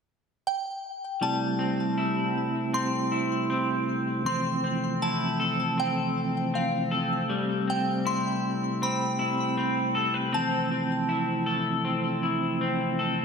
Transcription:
0.47 G5
1.21 C3 G3 A3 C4 E4 A5
1.59 C4
1.98 E4
2.73 C4 C6
3.12 E4
3.50 C4
4.24 E3 F3 C4 C6
4.64 C4
5.02 E4 A5
5.40 A4
5.78 C4 G5
6.54 C4 F5
6.91 A4
7.28 G3
7.67 C4 G5
8.05 E4 C6
8.82 C4 B5
9.19 E4
9.57 C4
9.95 A4
10.14 B4
10.33 E3 F3 C4 A5
10.71 C4
11.09 E4
11.46 A4
11.85 C4
12.23 E4
12.61 C4
12.99 A4

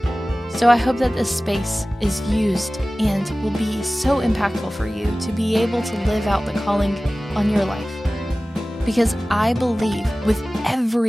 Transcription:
Already playing: A4
0.02 E2 E3 G3 C4 E5, kick, open hi-hat
0.07 C4 E4 C5
0.29 E3 G3 E4 C5 D5, kick, open hi-hat
0.33 C4
0.44 C5
0.53 E3 G3 C4 E4 C5 D5, snare, open hi-hat
0.67 C5
0.75 E4 G4 B4 C5, kick, open hi-hat
0.80 E3 G3 C4
0.93 A4
1.03 F2 C3 F3 A3 C4 F4 A4 C5, kick, open hi-hat
1.29 E2 F2 C3, open hi-hat
1.54 A1 A2 E3 A3 C#4 E4 A4, snare, open hi-hat
1.79 A2 E3 A3 C#4 E4 A4, kick
1.91 kick
2.03 D2 D3 A3 D4 F#4 A4, kick, crash
2.29 D3 A3 F#4 A4 C5, kick, ride
2.33 D4
2.54 D3 A3 D4 F#4 A4, snare, ride
2.79 D3 A3 D4 F#4 A4, kick, ride
3.04 D3 A3 D4 F#4 A4 C5, kick, ride
3.21 F4
3.29 D2 D3 A3 D4, ride
3.54 D3 A3 D4 F#4 A4, snare, ride
3.79 D3 A3 D4 F#4 A4, ride
4.04 E2 E3 G3 C4 E4 C5, kick, ride
4.29 E4 C5, kick, ride
4.33 C4
4.54 E3 G3 C4 E4 C5, snare, ride
4.79 E3 G3 C4 E4 C5, kick, ride
5.04 F2 C3 F3 A3 C4 F4 A4, kick, ride
5.29 F2 C3, ride
5.55 F2 C3 F3 A3 C4 F4 A4 C5 F5, snare, ride
5.80 F2 C3 C4 F4 A4 C5 F5, ride
6.04 D2 D3 A3 D4 F#4 A4 C5 F5, kick, ride
6.29 D3 A3 D4 F#4 A4 D5, kick, ride
6.54 D3 A3 D4 F#4 A4, snare, ride
6.59 A4 D5
6.77 D3 A3, kick, ride
6.82 D4 F#4 A4 D5
7.04 D3 A3 D4 F#4, kick, ride
7.08 F#4 A4 B4
7.29 D2 D3 A3 F#4 B4, ride
7.55 D3 A3 D4 F#4 A4, snare, ride
7.59 B4
7.79 D3 A3 A4, ride
7.84 D4 F#4 C5
8.05 E2 E3 G3 C4 E4 C5, kick, ride
8.30 E3 G3 C5, kick, ride
8.34 C4 E4
8.55 E3 G3 C4 E4 C5, snare, ride
8.80 E3 G3 E4 C5, kick, ride
8.85 C4
9.05 F2 C3 F3 A3 C4 F4 A4, kick, snare
9.19 snare
9.30 F2 C3
9.43 high tom
9.55 F2 C3 F3 A3 C4 F4 A4, mid tom
9.79 F2 C3, floor tom
9.83 C4 F4 A4 A5
9.92 F5, floor tom
10.04 D2 D3 A3 D4, kick, ride
10.09 A3 F#4 A4 D5
10.22 C5
10.29 D3 A3 A4, kick, ride
10.34 D4 F#4
10.46 F4
10.54 D3 A3, snare, ride
10.58 D4 F#4 A4

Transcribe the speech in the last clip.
So I hope that this space is used and will be so impactful for you to be able to live out the calling on your life. Because I believe with